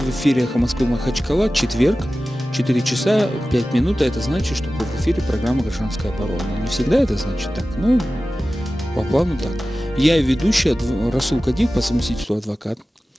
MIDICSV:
0, 0, Header, 1, 7, 480
1, 0, Start_track
1, 0, Tempo, 800000
1, 1436, Time_signature, 4, 2, 24, 8
1, 7345, End_track
2, 0, Start_track
2, 0, Title_t, "Analog synth pad"
2, 0, Program_c, 0, 89
2, 0, Note_on_c, 0, 65, 82
2, 0, Note_on_c, 0, 72, 81
2, 0, Note_on_c, 0, 74, 74
2, 0, Note_on_c, 0, 81, 91
2, 1178, Note_off_c, 0, 81, 0
2, 1179, Note_off_c, 0, 65, 0
2, 1194, Note_on_c, 0, 51, 93
2, 1194, Note_on_c, 0, 79, 102
2, 3332, Note_off_c, 0, 74, 0
2, 3334, Note_off_c, 0, 51, 0
2, 3354, Note_on_c, 0, 75, 79
2, 3356, Note_on_c, 0, 65, 84
2, 5011, Note_off_c, 0, 79, 0
2, 5012, Note_off_c, 0, 72, 0
2, 5019, Note_off_c, 0, 75, 0
2, 5038, Note_on_c, 0, 70, 82
2, 5038, Note_on_c, 0, 79, 104
2, 5988, Note_off_c, 0, 79, 0
2, 5998, Note_on_c, 0, 77, 93
2, 7176, Note_off_c, 0, 70, 0
2, 7185, Note_off_c, 0, 77, 0
2, 7200, Note_on_c, 0, 81, 91
2, 7201, Note_on_c, 0, 72, 75
2, 7345, Note_off_c, 0, 65, 0
2, 7345, Note_off_c, 0, 72, 0
2, 7345, Note_off_c, 0, 81, 0
2, 7345, End_track
3, 0, Start_track
3, 0, Title_t, "Synth pluck"
3, 0, Program_c, 1, 84
3, 2877, Note_on_c, 1, 79, 56
3, 3573, Note_off_c, 1, 79, 0
3, 4318, Note_on_c, 1, 72, 59
3, 4466, Note_on_c, 1, 75, 57
3, 5253, Note_off_c, 1, 72, 0
3, 5387, Note_off_c, 1, 75, 0
3, 6474, Note_on_c, 1, 74, 77
3, 7199, Note_on_c, 1, 69, 54
3, 7345, Note_off_c, 1, 69, 0
3, 7345, Note_off_c, 1, 74, 0
3, 7345, End_track
4, 0, Start_track
4, 0, Title_t, "FM electric piano"
4, 0, Program_c, 2, 5
4, 0, Control_c, 2, 64, 127
4, 0, Note_on_c, 2, 53, 88
4, 0, Note_on_c, 2, 57, 85
4, 0, Note_on_c, 2, 60, 81
4, 0, Note_on_c, 2, 62, 82
4, 0, Note_on_c, 2, 69, 101
4, 481, Note_off_c, 2, 62, 0
4, 481, Note_on_c, 2, 81, 66
4, 483, Note_off_c, 2, 69, 0
4, 485, Note_on_c, 2, 74, 53
4, 593, Note_off_c, 2, 81, 0
4, 595, Note_off_c, 2, 74, 0
4, 600, Note_on_c, 2, 79, 71
4, 603, Note_on_c, 2, 74, 60
4, 631, Note_off_c, 2, 53, 0
4, 634, Note_off_c, 2, 57, 0
4, 637, Note_off_c, 2, 60, 0
4, 712, Note_off_c, 2, 79, 0
4, 714, Note_off_c, 2, 74, 0
4, 720, Note_on_c, 2, 77, 73
4, 724, Note_on_c, 2, 72, 59
4, 833, Note_off_c, 2, 77, 0
4, 834, Note_off_c, 2, 72, 0
4, 842, Note_on_c, 2, 74, 69
4, 845, Note_on_c, 2, 69, 63
4, 953, Note_off_c, 2, 74, 0
4, 955, Note_off_c, 2, 69, 0
4, 962, Note_on_c, 2, 72, 71
4, 964, Note_on_c, 2, 67, 58
4, 1073, Note_off_c, 2, 72, 0
4, 1075, Note_off_c, 2, 67, 0
4, 1080, Note_on_c, 2, 69, 62
4, 1084, Note_on_c, 2, 62, 51
4, 1190, Note_on_c, 2, 51, 92
4, 1195, Note_on_c, 2, 58, 82
4, 1199, Note_off_c, 2, 62, 0
4, 1200, Note_on_c, 2, 60, 84
4, 1205, Control_c, 2, 64, 0
4, 1206, Note_on_c, 2, 62, 84
4, 1211, Note_on_c, 2, 66, 78
4, 1243, Note_off_c, 2, 66, 0
4, 1250, Note_on_c, 2, 67, 99
4, 1305, Control_c, 2, 64, 127
4, 1306, Note_off_c, 2, 69, 0
4, 1735, Note_off_c, 2, 51, 0
4, 1737, Note_off_c, 2, 58, 0
4, 1740, Note_off_c, 2, 60, 0
4, 1743, Note_off_c, 2, 62, 0
4, 1765, Note_off_c, 2, 67, 0
4, 1790, Note_on_c, 2, 51, 94
4, 1795, Note_on_c, 2, 58, 83
4, 1801, Note_on_c, 2, 60, 81
4, 1806, Note_on_c, 2, 62, 83
4, 1811, Note_on_c, 2, 67, 103
4, 2552, Note_off_c, 2, 51, 0
4, 2554, Note_off_c, 2, 58, 0
4, 2557, Note_off_c, 2, 60, 0
4, 2560, Note_off_c, 2, 62, 0
4, 2562, Note_off_c, 2, 67, 0
4, 2630, Note_on_c, 2, 50, 72
4, 2635, Note_on_c, 2, 58, 77
4, 2639, Note_on_c, 2, 60, 78
4, 2645, Note_on_c, 2, 62, 78
4, 2650, Note_on_c, 2, 69, 92
4, 2668, Note_on_c, 2, 51, 86
4, 2672, Note_off_c, 2, 50, 0
4, 3286, Note_off_c, 2, 58, 0
4, 3288, Note_off_c, 2, 60, 0
4, 3291, Note_off_c, 2, 62, 0
4, 3293, Note_off_c, 2, 69, 0
4, 3302, Note_off_c, 2, 51, 0
4, 3349, Note_on_c, 2, 53, 84
4, 3354, Note_on_c, 2, 58, 76
4, 3360, Note_on_c, 2, 60, 80
4, 3363, Control_c, 2, 64, 0
4, 3365, Note_on_c, 2, 63, 81
4, 3370, Note_on_c, 2, 70, 93
4, 3485, Control_c, 2, 64, 127
4, 3678, Note_off_c, 2, 53, 0
4, 3680, Note_off_c, 2, 58, 0
4, 3683, Note_off_c, 2, 60, 0
4, 3686, Note_off_c, 2, 63, 0
4, 3688, Note_off_c, 2, 70, 0
4, 3710, Note_on_c, 2, 53, 91
4, 3714, Note_on_c, 2, 58, 81
4, 3720, Note_on_c, 2, 60, 84
4, 3725, Note_on_c, 2, 63, 86
4, 3730, Note_on_c, 2, 69, 102
4, 4471, Note_off_c, 2, 53, 0
4, 4474, Note_off_c, 2, 58, 0
4, 4476, Note_off_c, 2, 60, 0
4, 4479, Note_off_c, 2, 63, 0
4, 4482, Note_off_c, 2, 69, 0
4, 4550, Note_on_c, 2, 53, 87
4, 4555, Note_on_c, 2, 58, 81
4, 4561, Note_on_c, 2, 60, 77
4, 4566, Note_on_c, 2, 63, 80
4, 4571, Note_on_c, 2, 72, 99
4, 5026, Note_off_c, 2, 58, 0
4, 5028, Note_on_c, 2, 55, 91
4, 5033, Note_off_c, 2, 53, 0
4, 5033, Note_on_c, 2, 58, 82
4, 5038, Note_on_c, 2, 50, 87
4, 5039, Note_off_c, 2, 60, 0
4, 5041, Note_off_c, 2, 63, 0
4, 5044, Note_off_c, 2, 72, 0
4, 5044, Note_on_c, 2, 65, 81
4, 5045, Control_c, 2, 64, 0
4, 5049, Note_on_c, 2, 70, 97
4, 5163, Control_c, 2, 64, 127
4, 5574, Note_off_c, 2, 55, 0
4, 5576, Note_off_c, 2, 58, 0
4, 5579, Note_off_c, 2, 50, 0
4, 5582, Note_off_c, 2, 65, 0
4, 5584, Note_off_c, 2, 70, 0
4, 5630, Note_on_c, 2, 55, 90
4, 5635, Note_on_c, 2, 58, 77
4, 5641, Note_on_c, 2, 62, 84
4, 5646, Note_on_c, 2, 65, 80
4, 5651, Note_on_c, 2, 70, 99
4, 6391, Note_off_c, 2, 55, 0
4, 6394, Note_off_c, 2, 58, 0
4, 6397, Note_off_c, 2, 62, 0
4, 6400, Note_off_c, 2, 65, 0
4, 6402, Note_off_c, 2, 70, 0
4, 6478, Note_on_c, 2, 70, 66
4, 6482, Note_on_c, 2, 65, 57
4, 6705, Note_off_c, 2, 70, 0
4, 6707, Note_off_c, 2, 65, 0
4, 6719, Note_on_c, 2, 72, 74
4, 6723, Note_on_c, 2, 67, 66
4, 6832, Note_off_c, 2, 72, 0
4, 6834, Note_off_c, 2, 67, 0
4, 6839, Note_on_c, 2, 74, 73
4, 6842, Note_on_c, 2, 69, 61
4, 6952, Note_off_c, 2, 74, 0
4, 6953, Note_off_c, 2, 69, 0
4, 6961, Note_on_c, 2, 77, 71
4, 6964, Note_on_c, 2, 72, 58
4, 7073, Note_off_c, 2, 77, 0
4, 7074, Note_off_c, 2, 72, 0
4, 7081, Note_on_c, 2, 79, 61
4, 7084, Note_on_c, 2, 74, 53
4, 7189, Note_on_c, 2, 57, 82
4, 7193, Note_on_c, 2, 60, 78
4, 7199, Note_on_c, 2, 62, 77
4, 7204, Note_on_c, 2, 65, 79
4, 7205, Control_c, 2, 64, 0
4, 7209, Note_on_c, 2, 72, 91
4, 7294, Control_c, 2, 64, 127
4, 7307, Note_off_c, 2, 79, 0
4, 7308, Note_off_c, 2, 74, 0
4, 7345, Note_off_c, 2, 57, 0
4, 7345, Note_off_c, 2, 60, 0
4, 7345, Note_off_c, 2, 62, 0
4, 7345, Note_off_c, 2, 65, 0
4, 7345, Note_off_c, 2, 72, 0
4, 7345, End_track
5, 0, Start_track
5, 0, Title_t, "Clean electric guitar"
5, 0, Program_c, 3, 27
5, 0, Note_on_c, 3, 50, 80
5, 0, Note_on_c, 3, 57, 62
5, 2, Note_on_c, 3, 60, 63
5, 5, Note_on_c, 3, 65, 67
5, 235, Note_off_c, 3, 60, 0
5, 237, Note_on_c, 3, 58, 64
5, 358, Note_off_c, 3, 58, 0
5, 358, Note_on_c, 3, 60, 52
5, 471, Note_off_c, 3, 57, 0
5, 475, Note_off_c, 3, 60, 0
5, 477, Note_off_c, 3, 65, 0
5, 478, Note_on_c, 3, 57, 66
5, 481, Note_on_c, 3, 60, 68
5, 487, Note_on_c, 3, 65, 62
5, 950, Note_off_c, 3, 57, 0
5, 957, Note_off_c, 3, 65, 0
5, 957, Note_on_c, 3, 57, 63
5, 959, Note_off_c, 3, 60, 0
5, 961, Note_on_c, 3, 60, 61
5, 964, Note_on_c, 3, 65, 69
5, 1195, Note_off_c, 3, 50, 0
5, 1197, Note_on_c, 3, 48, 87
5, 1245, Note_off_c, 3, 57, 0
5, 1248, Note_off_c, 3, 65, 0
5, 1430, Note_off_c, 3, 48, 0
5, 1437, Note_on_c, 3, 48, 86
5, 1675, Note_on_c, 3, 51, 62
5, 1914, Note_off_c, 3, 51, 0
5, 1916, Note_on_c, 3, 51, 64
5, 1917, Note_off_c, 3, 60, 0
5, 1919, Note_on_c, 3, 58, 63
5, 1923, Note_on_c, 3, 62, 67
5, 2155, Note_off_c, 3, 58, 0
5, 2157, Note_on_c, 3, 58, 66
5, 2396, Note_off_c, 3, 51, 0
5, 2398, Note_off_c, 3, 62, 0
5, 2398, Note_on_c, 3, 51, 71
5, 2400, Note_off_c, 3, 58, 0
5, 2403, Note_on_c, 3, 58, 68
5, 2405, Note_on_c, 3, 62, 76
5, 2875, Note_off_c, 3, 51, 0
5, 2877, Note_off_c, 3, 62, 0
5, 2877, Note_on_c, 3, 51, 63
5, 2878, Note_off_c, 3, 58, 0
5, 2881, Note_on_c, 3, 58, 63
5, 2884, Note_on_c, 3, 62, 72
5, 3110, Note_off_c, 3, 62, 0
5, 3117, Note_on_c, 3, 62, 72
5, 3357, Note_off_c, 3, 48, 0
5, 3357, Note_on_c, 3, 41, 89
5, 3405, Note_off_c, 3, 62, 0
5, 3596, Note_off_c, 3, 51, 0
5, 3598, Note_on_c, 3, 51, 64
5, 3831, Note_off_c, 3, 51, 0
5, 3838, Note_on_c, 3, 51, 63
5, 3839, Note_off_c, 3, 58, 0
5, 3841, Note_on_c, 3, 58, 61
5, 3845, Note_on_c, 3, 60, 64
5, 4075, Note_off_c, 3, 58, 0
5, 4077, Note_on_c, 3, 58, 67
5, 4308, Note_off_c, 3, 51, 0
5, 4315, Note_on_c, 3, 51, 66
5, 4316, Note_off_c, 3, 60, 0
5, 4317, Note_off_c, 3, 58, 0
5, 4320, Note_on_c, 3, 58, 67
5, 4323, Note_on_c, 3, 60, 73
5, 4789, Note_off_c, 3, 51, 0
5, 4796, Note_off_c, 3, 60, 0
5, 4796, Note_on_c, 3, 51, 63
5, 4797, Note_off_c, 3, 58, 0
5, 4799, Note_on_c, 3, 58, 67
5, 4803, Note_on_c, 3, 60, 74
5, 5034, Note_off_c, 3, 41, 0
5, 5036, Note_on_c, 3, 43, 88
5, 5084, Note_off_c, 3, 51, 0
5, 5088, Note_off_c, 3, 60, 0
5, 5268, Note_off_c, 3, 43, 0
5, 5275, Note_on_c, 3, 43, 85
5, 5517, Note_on_c, 3, 53, 65
5, 5754, Note_off_c, 3, 53, 0
5, 5757, Note_on_c, 3, 53, 63
5, 5758, Note_off_c, 3, 58, 0
5, 5760, Note_on_c, 3, 58, 65
5, 5764, Note_on_c, 3, 62, 67
5, 5990, Note_off_c, 3, 58, 0
5, 5997, Note_on_c, 3, 58, 64
5, 6233, Note_off_c, 3, 53, 0
5, 6233, Note_off_c, 3, 58, 0
5, 6236, Note_on_c, 3, 53, 66
5, 6240, Note_on_c, 3, 58, 67
5, 6241, Note_off_c, 3, 62, 0
5, 6244, Note_on_c, 3, 62, 73
5, 6712, Note_off_c, 3, 58, 0
5, 6714, Note_off_c, 3, 53, 0
5, 6716, Note_on_c, 3, 53, 68
5, 6720, Note_on_c, 3, 58, 64
5, 6721, Note_off_c, 3, 62, 0
5, 6723, Note_on_c, 3, 62, 70
5, 6953, Note_off_c, 3, 62, 0
5, 6955, Note_on_c, 3, 62, 75
5, 7196, Note_off_c, 3, 43, 0
5, 7197, Note_on_c, 3, 50, 82
5, 7246, Note_off_c, 3, 58, 0
5, 7345, Note_off_c, 3, 50, 0
5, 7345, Note_off_c, 3, 53, 0
5, 7345, Note_off_c, 3, 62, 0
5, 7345, End_track
6, 0, Start_track
6, 0, Title_t, "808-style bass"
6, 0, Program_c, 4, 38
6, 0, Note_on_c, 4, 26, 102
6, 101, Note_off_c, 4, 26, 0
6, 353, Note_on_c, 4, 26, 101
6, 700, Note_off_c, 4, 26, 0
6, 718, Note_on_c, 4, 26, 107
6, 955, Note_on_c, 4, 33, 105
6, 964, Note_off_c, 4, 26, 0
6, 1184, Note_off_c, 4, 33, 0
6, 1197, Note_on_c, 4, 48, 106
6, 2253, Note_off_c, 4, 48, 0
6, 2273, Note_on_c, 4, 36, 100
6, 2620, Note_off_c, 4, 36, 0
6, 2638, Note_on_c, 4, 36, 106
6, 2983, Note_off_c, 4, 36, 0
6, 2996, Note_on_c, 4, 36, 97
6, 3342, Note_off_c, 4, 36, 0
6, 3356, Note_on_c, 4, 29, 117
6, 3586, Note_off_c, 4, 29, 0
6, 3594, Note_on_c, 4, 29, 104
6, 4171, Note_off_c, 4, 29, 0
6, 4193, Note_on_c, 4, 29, 109
6, 4437, Note_on_c, 4, 33, 92
6, 4446, Note_off_c, 4, 29, 0
6, 4551, Note_off_c, 4, 33, 0
6, 4559, Note_on_c, 4, 29, 107
6, 5018, Note_off_c, 4, 29, 0
6, 5036, Note_on_c, 4, 38, 104
6, 5497, Note_off_c, 4, 38, 0
6, 5514, Note_on_c, 4, 31, 105
6, 6091, Note_off_c, 4, 31, 0
6, 6113, Note_on_c, 4, 31, 99
6, 6345, Note_off_c, 4, 31, 0
6, 6355, Note_on_c, 4, 31, 98
6, 6816, Note_off_c, 4, 31, 0
6, 6836, Note_on_c, 4, 31, 108
6, 7076, Note_on_c, 4, 33, 105
6, 7085, Note_off_c, 4, 31, 0
6, 7190, Note_off_c, 4, 33, 0
6, 7196, Note_on_c, 4, 26, 123
6, 7345, Note_off_c, 4, 26, 0
6, 7345, End_track
7, 0, Start_track
7, 0, Title_t, "Drums"
7, 1, Note_on_c, 9, 39, 109
7, 61, Note_off_c, 9, 39, 0
7, 238, Note_on_c, 9, 42, 55
7, 298, Note_off_c, 9, 42, 0
7, 353, Note_on_c, 9, 36, 90
7, 413, Note_off_c, 9, 36, 0
7, 477, Note_on_c, 9, 42, 70
7, 537, Note_off_c, 9, 42, 0
7, 717, Note_on_c, 9, 42, 73
7, 718, Note_on_c, 9, 36, 87
7, 777, Note_off_c, 9, 42, 0
7, 778, Note_off_c, 9, 36, 0
7, 959, Note_on_c, 9, 42, 78
7, 963, Note_on_c, 9, 39, 108
7, 1019, Note_off_c, 9, 42, 0
7, 1023, Note_off_c, 9, 39, 0
7, 1197, Note_on_c, 9, 36, 100
7, 1198, Note_on_c, 9, 42, 40
7, 1257, Note_off_c, 9, 36, 0
7, 1258, Note_off_c, 9, 42, 0
7, 1277, Note_on_c, 9, 42, 58
7, 1337, Note_off_c, 9, 42, 0
7, 1357, Note_on_c, 9, 42, 74
7, 1417, Note_off_c, 9, 42, 0
7, 1438, Note_on_c, 9, 42, 78
7, 1498, Note_off_c, 9, 42, 0
7, 1676, Note_on_c, 9, 42, 65
7, 1736, Note_off_c, 9, 42, 0
7, 1916, Note_on_c, 9, 42, 67
7, 1923, Note_on_c, 9, 39, 109
7, 1976, Note_off_c, 9, 42, 0
7, 1983, Note_off_c, 9, 39, 0
7, 2158, Note_on_c, 9, 42, 57
7, 2218, Note_off_c, 9, 42, 0
7, 2273, Note_on_c, 9, 36, 91
7, 2333, Note_off_c, 9, 36, 0
7, 2399, Note_on_c, 9, 42, 72
7, 2459, Note_off_c, 9, 42, 0
7, 2638, Note_on_c, 9, 42, 73
7, 2639, Note_on_c, 9, 36, 88
7, 2698, Note_off_c, 9, 42, 0
7, 2699, Note_off_c, 9, 36, 0
7, 2880, Note_on_c, 9, 42, 74
7, 2884, Note_on_c, 9, 39, 111
7, 2940, Note_off_c, 9, 42, 0
7, 2944, Note_off_c, 9, 39, 0
7, 2997, Note_on_c, 9, 36, 96
7, 3057, Note_off_c, 9, 36, 0
7, 3117, Note_on_c, 9, 36, 94
7, 3117, Note_on_c, 9, 42, 42
7, 3118, Note_on_c, 9, 46, 76
7, 3177, Note_off_c, 9, 36, 0
7, 3177, Note_off_c, 9, 42, 0
7, 3178, Note_off_c, 9, 46, 0
7, 3198, Note_on_c, 9, 42, 53
7, 3258, Note_off_c, 9, 42, 0
7, 3279, Note_on_c, 9, 42, 74
7, 3339, Note_off_c, 9, 42, 0
7, 3356, Note_on_c, 9, 36, 121
7, 3357, Note_on_c, 9, 42, 73
7, 3416, Note_off_c, 9, 36, 0
7, 3417, Note_off_c, 9, 42, 0
7, 3595, Note_on_c, 9, 36, 90
7, 3596, Note_on_c, 9, 42, 64
7, 3655, Note_off_c, 9, 36, 0
7, 3656, Note_off_c, 9, 42, 0
7, 3836, Note_on_c, 9, 42, 66
7, 3842, Note_on_c, 9, 39, 111
7, 3896, Note_off_c, 9, 42, 0
7, 3902, Note_off_c, 9, 39, 0
7, 4079, Note_on_c, 9, 42, 57
7, 4139, Note_off_c, 9, 42, 0
7, 4193, Note_on_c, 9, 36, 95
7, 4253, Note_off_c, 9, 36, 0
7, 4318, Note_on_c, 9, 42, 68
7, 4378, Note_off_c, 9, 42, 0
7, 4558, Note_on_c, 9, 42, 76
7, 4559, Note_on_c, 9, 36, 87
7, 4618, Note_off_c, 9, 42, 0
7, 4619, Note_off_c, 9, 36, 0
7, 4800, Note_on_c, 9, 42, 74
7, 4804, Note_on_c, 9, 39, 114
7, 4860, Note_off_c, 9, 42, 0
7, 4864, Note_off_c, 9, 39, 0
7, 5036, Note_on_c, 9, 36, 103
7, 5037, Note_on_c, 9, 42, 43
7, 5096, Note_off_c, 9, 36, 0
7, 5097, Note_off_c, 9, 42, 0
7, 5117, Note_on_c, 9, 42, 54
7, 5177, Note_off_c, 9, 42, 0
7, 5196, Note_on_c, 9, 42, 73
7, 5256, Note_off_c, 9, 42, 0
7, 5276, Note_on_c, 9, 42, 76
7, 5336, Note_off_c, 9, 42, 0
7, 5514, Note_on_c, 9, 36, 93
7, 5515, Note_on_c, 9, 42, 39
7, 5574, Note_off_c, 9, 36, 0
7, 5575, Note_off_c, 9, 42, 0
7, 5636, Note_on_c, 9, 42, 65
7, 5696, Note_off_c, 9, 42, 0
7, 5755, Note_on_c, 9, 42, 65
7, 5761, Note_on_c, 9, 39, 113
7, 5815, Note_off_c, 9, 42, 0
7, 5821, Note_off_c, 9, 39, 0
7, 5998, Note_on_c, 9, 42, 58
7, 6058, Note_off_c, 9, 42, 0
7, 6113, Note_on_c, 9, 36, 93
7, 6173, Note_off_c, 9, 36, 0
7, 6238, Note_on_c, 9, 42, 71
7, 6298, Note_off_c, 9, 42, 0
7, 6355, Note_on_c, 9, 36, 92
7, 6415, Note_off_c, 9, 36, 0
7, 6476, Note_on_c, 9, 42, 71
7, 6478, Note_on_c, 9, 36, 88
7, 6536, Note_off_c, 9, 42, 0
7, 6538, Note_off_c, 9, 36, 0
7, 6718, Note_on_c, 9, 42, 83
7, 6722, Note_on_c, 9, 39, 119
7, 6778, Note_off_c, 9, 42, 0
7, 6782, Note_off_c, 9, 39, 0
7, 6836, Note_on_c, 9, 36, 98
7, 6896, Note_off_c, 9, 36, 0
7, 6956, Note_on_c, 9, 36, 93
7, 6957, Note_on_c, 9, 46, 73
7, 7016, Note_off_c, 9, 36, 0
7, 7017, Note_off_c, 9, 46, 0
7, 7196, Note_on_c, 9, 36, 118
7, 7196, Note_on_c, 9, 42, 77
7, 7256, Note_off_c, 9, 36, 0
7, 7256, Note_off_c, 9, 42, 0
7, 7345, End_track
0, 0, End_of_file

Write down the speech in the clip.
В эфире «Эхо Москвы Махачкала», четверг, 4 часа 5 минут. А это значит, что в эфире программа «Гражданская оборона». Не всегда это значит так, но по плану так. Я ведущий Расул Кадив, по совместительству адвокат.